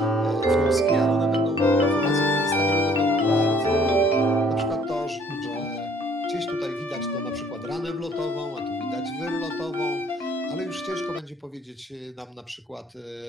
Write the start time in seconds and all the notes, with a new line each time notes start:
Already playing: A2 A3 C4 E4 G4
0.43 E2 A4 C5
0.66 G4
0.78 D5
0.88 A2 C4 E5
1.34 E4
1.57 G2 G3 D4 A#4 C5
1.80 E4 D5
2.03 D3 D4 A5
2.50 G2 G5
2.72 E4
2.96 D4 F5
3.19 A2 A3 C4 E4 G4 E5
3.65 E2 A4 E5 G5
3.89 G4 D5
4.12 A2 C4 E5
4.60 E4
4.83 F4 F5
5.20 A5
5.31 D4
5.54 A#3 G5
5.78 F5
6.00 D4
6.24 F4
6.48 F4 D5
6.95 A#3
7.18 D4
7.65 F4
7.88 E4
8.12 F4 E5
8.58 D4 F5
8.81 C4
9.05 G5
9.27 D4 A5
9.50 F4 A5
9.74 F4 G5
10.09 F5
10.20 C4 E5
10.44 D4
10.69 D5
10.92 F4
11.15 E4